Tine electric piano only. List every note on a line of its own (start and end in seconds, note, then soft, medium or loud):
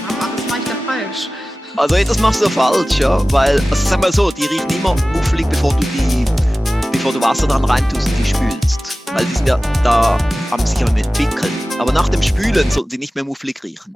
0.10 0.77 A3 medium
0.10 0.77 C4 medium
0.10 0.77 E4 medium
0.10 0.77 G4 loud
2.34 3.83 A3 medium
2.34 3.83 C4 medium
2.34 3.83 E4 medium
2.34 3.83 G4 medium
3.86 4.03 A3 medium
3.86 4.03 C4 medium
3.86 4.03 E4 medium
3.86 4.03 G4 loud
4.58 5.67 A3 loud
4.58 5.67 C4 medium
4.58 5.67 E4 medium
4.58 5.67 G4 loud
5.71 5.78 A3 medium
5.71 5.78 C4 medium
5.71 5.78 E4 medium
5.71 5.78 G4 medium
6.83 8.32 A3 medium
6.83 8.32 C4 medium
6.83 8.32 E4 medium
6.83 8.32 G4 medium
8.34 8.52 A3 loud
8.34 8.52 C4 medium
8.34 8.52 E4 medium
8.34 8.52 G4 loud
11.31 12.78 A3 medium
11.31 12.78 C4 medium
11.31 12.78 E4 medium
11.31 12.78 G4 medium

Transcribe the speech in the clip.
Aber was mache ich da falsch? Also das machst du falsch, ja, weil, also sag mal so, die riechen immer muffelig, bevor du die bevor du Wasser dran reintust und die spülst. Mhm. Weil die sind ja da am sich am entwickeln. Aber nach dem Spülen sollten sie nicht mehr mufflig riechen.